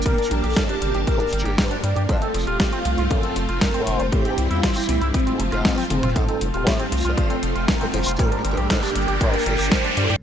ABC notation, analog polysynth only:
X:1
M:4/4
L:1/16
Q:1/4=118
K:Fmix
V:1 name="Analog polysynth"
B2 z A z G2 z B3 z c z d z | A2 z G z F2 z A3 z B z c z | G2 z F z =E2 z C3 z C z C z | A2 z G z F2 z A3 z B z c z |
B2 z A z G2 z B3 z c z d z |]